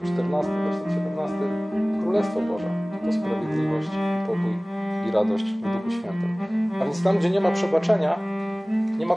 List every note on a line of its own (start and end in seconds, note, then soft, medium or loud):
0.00 0.39 F3 medium
0.00 0.44 G3 medium
0.00 0.20 F4 medium
0.20 0.41 F4 medium
0.41 0.82 G3 loud
0.41 0.62 D#4 loud
0.63 0.84 D#4 medium
0.85 1.15 F3 medium
0.85 1.27 D#4 medium
1.17 1.69 G3 medium
1.28 1.49 D#4 medium
1.50 2.14 D#4 medium
1.72 1.93 A3 medium
1.72 1.92 G4 medium
1.94 3.02 G4 medium
2.15 2.36 G3 loud
2.15 2.35 D#4 medium
2.37 2.57 A#3 medium
2.37 2.57 D#4 medium
2.59 2.89 F3 medium
2.59 3.01 D#4 medium
2.91 3.01 G3 medium
3.02 3.22 A3 medium
3.02 3.23 D#4 medium
3.24 3.44 G3 medium
3.24 3.89 D#4 medium
3.46 3.87 D#3 loud
3.46 3.66 G4 medium
3.68 3.89 G4 medium
3.89 4.30 G3 loud
4.32 4.63 F3 medium
4.65 5.16 G3 medium
5.20 5.40 A3 medium
5.63 5.84 G3 loud
5.84 6.05 A#3 medium
6.07 6.37 F3 medium
6.39 6.49 G3 medium
6.50 6.71 A3 medium
6.72 6.92 G3 medium
6.94 7.35 F3 loud
7.37 7.78 G3 loud
7.80 8.11 F3 medium
8.13 8.64 G3 medium
8.68 8.88 A3 medium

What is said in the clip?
14, werset 17, Królestwo Boże to sprawiedliwość i pokój i radość w Duchu Świętym. A więc tam, gdzie nie ma przebaczenia, nie ma